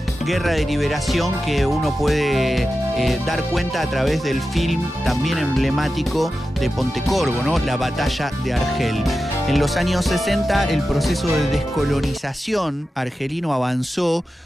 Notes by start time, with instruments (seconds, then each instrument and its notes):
Already playing: string section C3 A#3 D4 E4 A5
0.08 muted clean electric guitar stroke, kick, snare, tambourine
0.20 clean electric guitar A#3 E4 A4 D5, high tom
0.32 fingered electric bass F1, clean electric guitar A#3 E4 A4 D5, mid tom, tambourine
0.46 muted clean electric guitar stroke, floor tom
0.57 fingered electric bass G1, string section G3 A#3 F4, clean electric guitar A#3 F4 A4 C5, violin section F4 F5, kick, closed hi-hat, tambourine
0.61 vibraphone D5
0.71 muted clean electric guitar stroke, closed hi-hat
0.81 clean electric guitar A#3 F4 A4 C5, open hi-hat, tambourine
0.95 fingered electric bass F1, clean electric guitar A#3 F4 A4 C5, closed hi-hat
1.07 fingered electric bass G1, muted clean electric guitar stroke, kick, snare, tambourine
1.20 clean electric guitar A#3 F4 A4 C5, closed hi-hat
1.32 fingered electric bass A1, clean electric guitar A#3 F4 A4 D5, open hi-hat, tambourine
1.36 vibraphone F5
1.46 muted clean electric guitar stroke, closed hi-hat
1.58 fingered electric bass G1, vibraphone G5, muted clean electric guitar stroke, kick, closed hi-hat, tambourine
1.71 clean electric guitar A#3 F4 A4 C5, closed hi-hat
1.82 fingered electric bass F1, clean electric guitar A#3 F4 A4 C5, open hi-hat, tambourine
1.96 muted clean electric guitar stroke, snare, closed hi-hat
2.07 muted clean electric guitar stroke, kick, snare, tambourine
2.19 clean electric guitar A#3 F4 A4 C5, closed hi-hat
2.32 fingered electric bass C2, string section C3 E4, clean electric guitar A#3 E4 G4 C5, violin section G4 G5, vibraphone E5, open hi-hat, tambourine
2.46 muted clean electric guitar stroke, closed hi-hat
2.57 fingered electric bass C2, clean electric guitar A#3 E4 G4 C5, vibraphone E5, kick, closed hi-hat, tambourine
2.71 muted clean electric guitar stroke, closed hi-hat
2.80 clean electric guitar A#3 E4 G4 C5, open hi-hat, tambourine
2.95 fingered electric bass D2, clean electric guitar A#3 E4 G4 C5, closed hi-hat
3.07 fingered electric bass C2, vibraphone D5, kick, snare, tambourine
3.20 clean electric guitar A#3 E4 G4 C5, closed hi-hat
3.32 fingered electric bass A#1, clean electric guitar A#3 E4 G4 D5, vibraphone C5, open hi-hat, tambourine
3.44 muted clean electric guitar stroke, closed hi-hat
3.57 muted clean electric guitar stroke, kick, closed hi-hat
3.70 clean electric guitar A#3 E4 G4 C5, closed hi-hat
3.81 fingered electric bass C2, clean electric guitar A#3 E4 G4 C5, open hi-hat, tambourine
3.95 muted clean electric guitar stroke, closed hi-hat
4.07 muted clean electric guitar stroke, kick, snare, tambourine
4.19 clean electric guitar A#3 E4 G4 C5, closed hi-hat
4.24 violin section D4 D5
4.31 fingered electric bass C2, clean electric guitar A#3 E4 G4 C5, violin section E4 E5, open hi-hat, tambourine
4.40 violin section F4 F5
4.45 violin section G4 G5, muted clean electric guitar stroke, closed hi-hat
4.55 fingered electric bass D2, string section D3 A3 C4 F4, clean electric guitar C4 F4 A4 D5, violin section A4 A5, kick, closed hi-hat, tambourine
4.70 muted clean electric guitar stroke, closed hi-hat
4.80 clean electric guitar C4 F4 A4 D5, open hi-hat, tambourine
4.95 fingered electric bass C2, clean electric guitar C4 F4 A4 D5, closed hi-hat
5.06 fingered electric bass D2, muted clean electric guitar stroke, kick, snare, tambourine
5.20 clean electric guitar C4 F4 A4 D5, closed hi-hat
5.31 fingered electric bass F2, clean electric guitar C4 F4 A4 E5, open hi-hat, tambourine
5.44 muted clean electric guitar stroke, closed hi-hat
5.56 fingered electric bass D2, muted clean electric guitar stroke, kick, closed hi-hat
5.69 clean electric guitar C4 F4 A4 D5, closed hi-hat
5.81 fingered electric bass C2, clean electric guitar C4 F4 A4 D5, open hi-hat, tambourine
5.94 muted clean electric guitar stroke, closed hi-hat
6.06 muted clean electric guitar stroke, kick, snare, tambourine
6.19 clean electric guitar C4 F4 A4 D5, closed hi-hat
6.31 fingered electric bass G1, clean electric guitar C4 F4 A4 D5, open hi-hat, tambourine
6.44 muted clean electric guitar stroke, closed hi-hat
6.56 fingered electric bass A1, string section G3 D4, clean electric guitar D4 G4 A4 D5, violin section G4 G5, kick, closed hi-hat, tambourine
6.69 muted clean electric guitar stroke, closed hi-hat
6.80 clean electric guitar D4 G4 A4 D5, open hi-hat, tambourine
6.93 fingered electric bass A1, clean electric guitar D4 G4 A4 D5, closed hi-hat
7.05 fingered electric bass E2, muted clean electric guitar stroke, kick, snare, tambourine
7.19 clean electric guitar D4 G4 A4 D5, closed hi-hat
7.31 fingered electric bass D2, clean electric guitar D4 G4 A4 E5, open hi-hat, tambourine
7.44 muted clean electric guitar stroke, closed hi-hat
7.56 horn section E3 D4 G4, muted clean electric guitar stroke, kick, closed hi-hat, tambourine
7.70 clean electric guitar D4 G4 A4 D5, closed hi-hat
7.81 fingered electric bass A1, clean electric guitar D4 G4 A4 D5, open hi-hat, tambourine
7.93 horn section E3 D4 G4, muted clean electric guitar stroke, closed hi-hat
8.06 muted clean electric guitar stroke, kick, snare, tambourine
8.18 clean electric guitar D4 G4 A4 D5, closed hi-hat
8.30 fingered electric bass C2, clean electric guitar D4 G4 A4 D5, open hi-hat, tambourine
8.45 muted clean electric guitar stroke, closed hi-hat
8.55 fingered electric bass D2, string section D3 C4 D4 F4 G4, horn section A3 G4 C5, violin section C4 A4 F5, clean electric guitar F4 G4 C5 E5, vibraphone F5, kick, crash, tambourine
8.69 muted clean electric guitar stroke, closed hi-hat
8.80 clean electric guitar F4 G4 C5 E5, open hi-hat, tambourine
8.94 fingered electric bass C2, horn section A3 G4 D5, clean electric guitar F4 G4 C5 E5, closed hi-hat
9.05 fingered electric bass D2, horn section F3 E4 A4, muted clean electric guitar stroke, kick, snare, tambourine
9.18 clean electric guitar F4 G4 C5 E5, closed hi-hat
9.30 fingered electric bass G1, horn section F3 D4 A#4, string section G3 A#4 A5, clean electric guitar A#3 F4 A4 E5, violin section D4 A#4 F5, vibraphone G5, open hi-hat, tambourine
9.43 muted clean electric guitar stroke, closed hi-hat
9.55 fingered electric bass A1, vibraphone D5, muted clean electric guitar stroke, kick, closed hi-hat
9.68 clean electric guitar A#3 F4 A4 D5, closed hi-hat
9.79 fingered electric bass F1, clean electric guitar A#3 F4 A4 D5, open hi-hat, tambourine
9.94 muted clean electric guitar stroke, snare, closed hi-hat
10.05 horn section A#3 A4 D5, vibraphone E5, muted clean electric guitar stroke, kick, snare, tambourine
10.17 clean electric guitar A#3 F4 A4 D5, closed hi-hat
10.29 fingered electric bass C2, string section C3 A#3 D4 E4, clean electric guitar D4 G4 A#4 E5, open hi-hat, tambourine
10.43 muted clean electric guitar stroke, closed hi-hat
10.54 fingered electric bass C2, horn section A3 F4 A4, violin section A#3 G4 D5, clean electric guitar D4 G4 A#4 E5, vibraphone D5, kick, closed hi-hat, tambourine
10.67 muted clean electric guitar stroke, closed hi-hat
10.79 clean electric guitar D4 G4 A#4 E5, open hi-hat, tambourine
10.91 fingered electric bass D2, horn section G3 E4 A#4, clean electric guitar D4 G4 A#4 E5, closed hi-hat
11.03 fingered electric bass C2, horn section E3 D4 G4, vibraphone C5, muted clean electric guitar stroke, kick, snare, tambourine
11.17 clean electric guitar D4 G4 A#4 E5, closed hi-hat
11.28 fingered electric bass A1, horn section E3 C4 A4, string section A3 C4 G4, violin section C4 A4 E5, clean electric guitar E4 G4 C5 G5, vibraphone C5, open hi-hat, tambourine
11.41 muted clean electric guitar stroke, closed hi-hat
11.53 muted clean electric guitar stroke, kick, closed hi-hat, tambourine
11.66 clean electric guitar E4 G4 C5 E5, closed hi-hat
11.78 fingered electric bass G1, clean electric guitar E4 G4 C5 E5, vibraphone A4, open hi-hat, tambourine
11.91 muted clean electric guitar stroke, snare, closed hi-hat
12.03 muted clean electric guitar stroke, kick, snare, tambourine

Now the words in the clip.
guerra de liberación que uno puede eh, dar cuenta a través del film también emblemático de Pontecorvo, ¿no? La batalla de Argel. En los años 60 el proceso de descolonización argelino avanzó